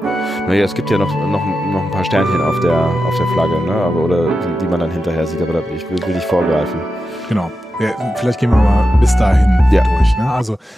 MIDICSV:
0, 0, Header, 1, 5, 480
1, 0, Start_track
1, 0, Key_signature, 2, "minor"
1, 0, Tempo, 530973
1, 30, Time_signature, 4, 2, 24, 8
1, 9412, End_track
2, 0, Start_track
2, 0, Title_t, "Flute"
2, 0, Program_c, 0, 73
2, 39, Note_on_c, 0, 78, 115
2, 481, Note_off_c, 0, 78, 0
2, 760, Note_on_c, 0, 83, 92
2, 1001, Note_on_c, 0, 81, 99
2, 1014, Note_off_c, 0, 83, 0
2, 1715, Note_off_c, 0, 81, 0
2, 1721, Note_on_c, 0, 81, 95
2, 1959, Note_on_c, 0, 86, 120
2, 1972, Note_off_c, 0, 81, 0
2, 2438, Note_on_c, 0, 83, 99
2, 2452, Note_off_c, 0, 86, 0
2, 3634, Note_off_c, 0, 83, 0
2, 7716, Note_on_c, 0, 81, 106
2, 8198, Note_on_c, 0, 78, 92
2, 8211, Note_off_c, 0, 81, 0
2, 8677, Note_on_c, 0, 81, 112
2, 8691, Note_off_c, 0, 78, 0
2, 9409, Note_off_c, 0, 81, 0
2, 9412, End_track
3, 0, Start_track
3, 0, Title_t, "String machine"
3, 0, Program_c, 1, 50
3, 0, Note_on_c, 1, 57, 84
3, 31, Note_on_c, 1, 71, 81
3, 31, Note_on_c, 1, 73, 97
3, 32, Note_on_c, 1, 50, 79
3, 1914, Note_off_c, 1, 57, 0
3, 1931, Note_off_c, 1, 50, 0
3, 1931, Note_off_c, 1, 73, 0
3, 1950, Note_on_c, 1, 47, 87
3, 1951, Note_on_c, 1, 55, 77
3, 1951, Note_on_c, 1, 66, 77
3, 3834, Note_off_c, 1, 71, 0
3, 3851, Note_off_c, 1, 47, 0
3, 3851, Note_off_c, 1, 55, 0
3, 3851, Note_off_c, 1, 66, 0
3, 3871, Note_on_c, 1, 57, 84
3, 3871, Note_on_c, 1, 67, 77
3, 3871, Note_on_c, 1, 73, 93
3, 5771, Note_off_c, 1, 67, 0
3, 5771, Note_off_c, 1, 73, 0
3, 5792, Note_on_c, 1, 64, 82
3, 5792, Note_on_c, 1, 74, 91
3, 7674, Note_off_c, 1, 57, 0
3, 7692, Note_off_c, 1, 64, 0
3, 7692, Note_off_c, 1, 74, 0
3, 9412, End_track
4, 0, Start_track
4, 0, Title_t, "Grand piano"
4, 0, Program_c, 2, 0
4, 0, Control_c, 2, 64, 127
4, 15, Note_on_c, 2, 57, 65
4, 25, Note_on_c, 2, 61, 59
4, 36, Note_on_c, 2, 62, 64
4, 41, Control_c, 2, 64, 0
4, 45, Note_on_c, 2, 66, 62
4, 55, Note_on_c, 2, 71, 72
4, 183, Control_c, 2, 64, 127
4, 1906, Note_off_c, 2, 57, 0
4, 1911, Note_off_c, 2, 61, 0
4, 1917, Note_off_c, 2, 62, 0
4, 1921, Note_off_c, 2, 66, 0
4, 1926, Note_off_c, 2, 71, 0
4, 1938, Note_on_c, 2, 47, 68
4, 1946, Note_on_c, 2, 55, 63
4, 1954, Note_on_c, 2, 59, 59
4, 1962, Control_c, 2, 64, 0
4, 1962, Note_on_c, 2, 62, 62
4, 1969, Note_on_c, 2, 66, 65
4, 1978, Note_on_c, 2, 69, 73
4, 2130, Control_c, 2, 64, 127
4, 3828, Note_off_c, 2, 47, 0
4, 3832, Note_off_c, 2, 55, 0
4, 3836, Note_off_c, 2, 59, 0
4, 3840, Note_off_c, 2, 62, 0
4, 3843, Note_off_c, 2, 66, 0
4, 3848, Note_off_c, 2, 69, 0
4, 3856, Note_on_c, 2, 55, 84
4, 3866, Note_on_c, 2, 59, 77
4, 3875, Note_on_c, 2, 61, 75
4, 3883, Control_c, 2, 64, 0
4, 3886, Note_on_c, 2, 64, 75
4, 3895, Note_on_c, 2, 69, 91
4, 4030, Control_c, 2, 64, 127
4, 5450, Note_on_c, 2, 73, 67
4, 5548, Note_off_c, 2, 73, 0
4, 5557, Note_on_c, 2, 76, 70
4, 5679, Note_off_c, 2, 76, 0
4, 5689, Note_on_c, 2, 73, 66
4, 5747, Note_off_c, 2, 55, 0
4, 5752, Note_off_c, 2, 59, 0
4, 5756, Note_off_c, 2, 61, 0
4, 5762, Note_off_c, 2, 64, 0
4, 5766, Note_off_c, 2, 69, 0
4, 5778, Note_on_c, 2, 54, 79
4, 5788, Note_on_c, 2, 59, 76
4, 5798, Note_on_c, 2, 62, 74
4, 5803, Control_c, 2, 64, 0
4, 5808, Note_on_c, 2, 64, 74
4, 5817, Note_on_c, 2, 67, 71
4, 5867, Note_off_c, 2, 67, 0
4, 5875, Note_on_c, 2, 69, 90
4, 5914, Note_off_c, 2, 73, 0
4, 5935, Control_c, 2, 64, 127
4, 6995, Note_on_c, 2, 83, 77
4, 7115, Note_off_c, 2, 83, 0
4, 7127, Note_on_c, 2, 79, 70
4, 7225, Note_off_c, 2, 79, 0
4, 7234, Note_on_c, 2, 76, 63
4, 7234, Note_on_c, 2, 78, 74
4, 7244, Note_off_c, 2, 69, 0
4, 7358, Note_off_c, 2, 76, 0
4, 7367, Note_on_c, 2, 74, 72
4, 7592, Note_off_c, 2, 74, 0
4, 7608, Note_on_c, 2, 69, 65
4, 7668, Note_off_c, 2, 54, 0
4, 7673, Note_off_c, 2, 59, 0
4, 7678, Note_off_c, 2, 62, 0
4, 7678, Note_off_c, 2, 78, 0
4, 7683, Note_off_c, 2, 64, 0
4, 7696, Note_on_c, 2, 54, 70
4, 7706, Note_on_c, 2, 59, 67
4, 7716, Note_on_c, 2, 61, 65
4, 7722, Control_c, 2, 64, 0
4, 7726, Note_on_c, 2, 62, 64
4, 7736, Note_on_c, 2, 68, 60
4, 7780, Note_off_c, 2, 69, 0
4, 7786, Note_off_c, 2, 68, 0
4, 7794, Note_on_c, 2, 69, 79
4, 7860, Control_c, 2, 64, 127
4, 9349, Note_off_c, 2, 54, 0
4, 9354, Note_off_c, 2, 59, 0
4, 9359, Note_off_c, 2, 61, 0
4, 9364, Note_off_c, 2, 62, 0
4, 9399, Note_off_c, 2, 69, 0
4, 9412, End_track
5, 0, Start_track
5, 0, Title_t, "Log drum bass"
5, 0, Program_c, 3, 39
5, 7710, Note_on_c, 3, 35, 109
5, 8065, Note_off_c, 3, 35, 0
5, 8083, Note_on_c, 3, 35, 101
5, 8415, Note_off_c, 3, 35, 0
5, 8430, Note_on_c, 3, 35, 110
5, 8659, Note_off_c, 3, 35, 0
5, 8670, Note_on_c, 3, 35, 99
5, 9026, Note_off_c, 3, 35, 0
5, 9042, Note_on_c, 3, 33, 87
5, 9145, Note_off_c, 3, 33, 0
5, 9412, End_track
0, 0, End_of_file